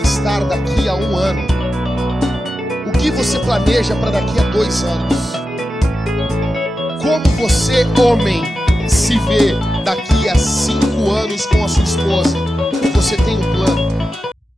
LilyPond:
<<
  \new Staff \with { instrumentName = "Clean electric guitar" } { \time 6/8 \key a \major \tempo 4. = 84 b'16 a'16 gis'16 cis''16 a'16 b'16 b'16 gis'16 cis''16 e''16 a'16 b'16 | b'16 cis''16 b'16 d''16 b'16 d''16 fis''16 d''16 fis''16 a'16 b'16 a'16 | b'16 a'16 gis'16 cis''16 b'16 d''16 d''16 b'16 cis''16 d''16 a'16 b'16 | b'16 cis''16 b'16 d''16 b'16 d''16 e''16 d''16 e''16 gis'16 b'16 a'16 |
b'16 a'16 gis'16 cis''16 a'16 cis''16 cis''16 a'16 cis''16 e''16 a'16 b'16 | a'16 fis'16 b'16 a'16 b'16 a'16 b'16 cis''16 b'16 e'16 fis'16 b'16 | fis'16 a'16 gis'16 a'16 b'16 cis''16 a'16 b'16 a'16 cis''16 b'16 fis'16 | a'16 fis'16 b'16 a'16 b'16 a'16 b'16 cis''16 b'16 e'16 fis'16 b'16 |
fis'16 a'16 gis'16 a'16 b'16 cis''16 a'16 b'16 a'16 cis''16 b'16 fis'16 | a'16 fis'16 b'16 a'16 b'16 a'16 b'16 cis''16 b'16 e'16 fis'16 b'16 | }
  \new Staff \with { instrumentName = "Clean electric guitar" } { \time 6/8 \key a \major << { <e b e' gis'>8 b'4 e'4 b8 | <fis a d' fis'>8 e'16 fis'8. d'4 a8 | a8 fis'4 d'4 a8 | <e a d' e'>8 e'4 d'4 a8 |
cis'8 gis'4 e'4 cis'8 | r2. | r2. | r2. |
r2. | r2. | } \\ { cis4 e4 gis,4 | b,4 fis4 fis,4 | b,4 fis4 fis,4 | b,4 e4 b,4 |
a,4 e4 e,4 | r2. | r2. | r2. |
r2. | r2. | } >> }
  \new Staff \with { instrumentName = "Fingered electric bass" } { \clef bass \time 6/8 \key a \major cis,4 cis,8 cis,4. | b,,2 r4 | b,,4 b,,8 b,,4. | b,,2 r4 |
a,,4 a,,8 r4. | a,,16 r16 a,,2 r8 | a,,8 a,,2 r8 | d,16 r16 d,2 r8 |
e,8 e,2 r8 | a,,16 r16 a,,2 r8 | }
  \new DrumStaff \with { instrumentName = "Drums" } \drummode { \time 6/8 <hh bd>8 hh8 hh8 <hh bd sn>8 hh8 hh8 | <hh bd>8 hh8 hh8 <hh sn>8 hh8 hh8 | <hh bd>8 hh8 hh8 <hh bd sn>8 hh8 hh8 | <hh bd>8 hh8 hh8 <hh sn>8 hh8 hh8 |
<hh bd>8 hh8 hh8 r4. | <cymc bd>8 <bd cymr>8 cymr8 <cymr sn>8 cymr8 cymr8 | <bd cymr>8 <bd cymr>8 cymr8 <cymr sn>8 cymr8 cymr8 | <bd cymr>8 <bd cymr>8 cymr8 <cymr sn>8 cymr8 cymr8 |
<bd cymr>8 <bd cymr>8 cymr8 <cymr sn>8 cymr8 sn16 sn16 | <cymc bd>8 <bd cymr>8 cymr8 <cymr sn>8 cymr8 cymr8 | }
>>